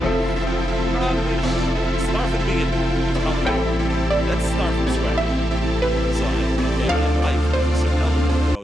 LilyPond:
<<
  \new Staff \with { instrumentName = "Synth pluck" } { \time 4/4 \key f \lydian \tempo 4 = 140 r1 | r1 | g''8 r4 d''2~ d''8 | e''8 r4 b'2~ b'8 |
f''8 r4 c''2~ c''8 | }
  \new Staff \with { instrumentName = "Supersaw synth" } { \time 4/4 \key f \lydian <c' e' f' a' e''>8. <c' e' f' a' e''>16 <c' e' f' a' g''>8 <c' e' f' a' e''>8. <c' e' f' a' g''>4 <c' e' f' a' d''>8. | <c' e' f' a' e''>8. <c' e' f' a' e''>16 <c' e' f' a' g''>8 <c' e' f' a' e''>8. <c' e' f' a' g''>4 <c' e' f' a' d''>8. | <c' e' g' a' e''>8. <c' e' g' a' e''>16 <c' e' g' a' a''>8 <c' e' g' a' e''>8. <c' e' g' a' a''>4 <c' e' g' a' d''>8. | <c' e' g' a' e''>8. <c' e' g' a' e''>16 <c' e' g' a' a''>8 <c' e' g' a' e''>8. <c' e' g' a' a''>4 <c' e' g' a' d''>8. |
<c' d' f' a' d''>8. <c' d' f' a' d''>16 <c' d' f' a' f''>8 <c' d' f' a' d''>8. <c' d' f' a' f''>4 <c' d' f' a' c''>8. | }
  \new Staff \with { instrumentName = "String section" } { \time 4/4 \key f \lydian << { <f a' e''>1~ | <f a' e''>1 | <a g'>1~ | <a g'>1 |
<d f'>1 | } \\ { r1 | r1 | c'1~ | c'1~ |
c'1 | } >> }
  \new Staff \with { instrumentName = "Grand piano" } { \time 4/4 \key f \lydian <f c' a' e''>1~ | <f c' a' e''>1 | <g c' e' a'>1~ | <g c' e' a'>1 |
<f c' d' a'>1 | }
  \new Staff \with { instrumentName = "Sub bass" } { \clef bass \time 4/4 \key f \lydian f,,1~ | f,,1 | a,,1~ | a,,1 |
d,1 | }
>>